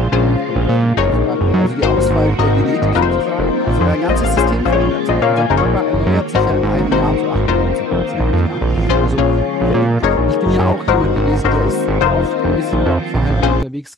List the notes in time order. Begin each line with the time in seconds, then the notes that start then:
Already playing: C#3 F3 G#3 A#3 F4
0.12 A#1 C#4 F4 G#4 C5
0.56 A#1
0.69 A#2
0.97 F#1 D#3 F#3 C#4 D#4 F#4 G#4 A#4 C#5
1.12 A#1
1.41 F#1
1.54 F#2
1.82 G#1 G#3 C4 D#4 F#4 A#4 C5
1.97 G1
2.10 G#1
2.39 G#1 D#4 F#4 A#4 D#5
2.82 G#1
2.95 F1 F3 C4 D#4 F4 A#4 B4
3.02 C5
3.39 F1
3.67 A#1
3.80 F2 G#4 C5
4.08 A#1 C5 D#5
4.23 A1 F5
4.37 A#1 C#3 G#3 C#4 F4 G#4 C5
4.65 A#1 C#4 F4 G#4 C5
4.72 C#5
5.09 A#1 C5 D#5
5.22 A#2 C#5 F5
5.37 F5 G#5
5.50 F#1 D#3 F#3 C#4 D#4 F#4 G#4 A#4 C5
5.57 C#5
5.65 A#1
5.93 F#1
6.07 F#2
6.35 G#1 G#3 C4 D#4 F#4 A#4 C5
6.50 G1
6.63 G#1
6.91 G#1 D#4 F#4 A#4 C5
7.35 G#1
7.48 F1 F3 D#4 F4 A#4 C5
7.91 F1
8.20 A#1
8.33 F2
8.61 A#1
8.76 A1
8.89 A#1 C#3 F3 G#3 C#4 F4 G#4 C5
9.18 A#1 C#4 F4 G#4 C#5
9.61 A#1
9.74 A#2
10.03 F#1 D#3 F#3 C#4 D#4 F#4 G#4 A#4 C#5
10.18 A#1
10.46 F#1
10.59 F#2
10.88 G#1 G#3 C4 D#4 F#4 A#4 C5
11.03 G1
11.16 G#1
11.44 G#1 D#4 F#4 A#4 C5
11.88 G#1
12.01 F1 F3 D#4 F4 A#4 C5
12.44 F1
12.73 A#1
12.86 F2
13.14 A#1
13.29 A1
13.42 A#1 C#3 G#3 A#3 C#4 F4 G#4 C5